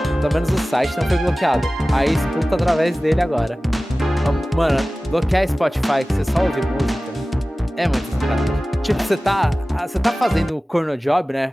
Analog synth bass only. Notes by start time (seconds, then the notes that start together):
0.05 D2
0.49 C2
0.84 D2
1.01 D2
1.10 D2
1.27 D2
1.54 C2
1.80 D2
1.89 D2
2.06 C#2
2.15 C2
2.59 A#1
2.95 C2
3.12 C2
3.38 A#1
3.64 A#1
3.73 C2
3.90 C2
3.99 D2
4.70 C2
5.05 A#1
5.22 A#1
5.49 D2
5.75 C2
6.10 G2
6.28 C#2
6.36 C2
6.80 A#1
7.16 C2
7.33 C2
7.59 A#1
7.85 A#1
7.95 C2
8.12 C2
8.22 D2
8.91 C2
9.27 A#1
9.43 A#1
9.70 D2
9.96 C2
10.31 G2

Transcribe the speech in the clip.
Pelo menos o site não foi bloqueado. Aí escuta através dele agora. Mano, bloquear Spotify que você só ouve música é muita sacanagem. Tipo, você tá, ah, você tá fazendo o corno job, né?